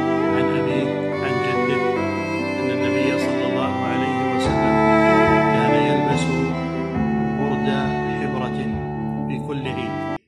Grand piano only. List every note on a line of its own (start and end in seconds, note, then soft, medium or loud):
0.00 0.26 G2 medium
0.00 0.49 D3 soft
0.00 0.19 B3 soft
0.06 0.40 G3 soft
0.28 1.12 G2 medium
0.49 0.83 D3 soft
0.70 1.04 B3 soft
0.91 1.25 G3 soft
1.13 1.94 G2 medium
1.35 1.67 D3 soft
1.55 1.88 B3 soft
1.75 1.96 G3 soft
1.97 2.79 G2 medium
2.17 2.50 E3 soft
2.39 2.71 C4 soft
2.59 2.92 G3 medium
2.80 3.62 G2 medium
3.01 3.34 E3 soft
3.21 3.54 C4 soft
3.43 3.76 G3 soft
3.64 4.43 G2 medium
3.84 4.17 E3 medium
4.05 4.37 C4 medium
4.25 4.45 G3 medium
4.45 5.25 D2 medium
4.65 4.98 A2 medium
4.86 5.19 A3 medium
5.06 5.39 F#3 medium
5.27 6.07 D2 medium
5.48 5.81 A2 medium
5.69 6.01 A3 medium
5.89 6.10 F#3 medium
6.10 6.92 E2 medium
6.30 6.64 E3 soft
6.52 6.86 C4 soft
6.74 6.95 G3 soft
6.96 7.82 D2 medium
7.17 7.52 A2 soft
7.39 7.74 D4 soft
7.62 7.97 A3 soft
7.83 8.71 D2 soft
8.05 8.41 A2 soft
8.27 8.63 D4 soft
8.50 8.86 A3 soft
8.73 9.61 D2 soft
8.95 9.32 A2 soft
9.18 9.54 D4 soft
9.40 9.63 A3 soft
9.64 10.16 G2 soft
9.86 10.16 D3 soft
10.09 10.16 D4 soft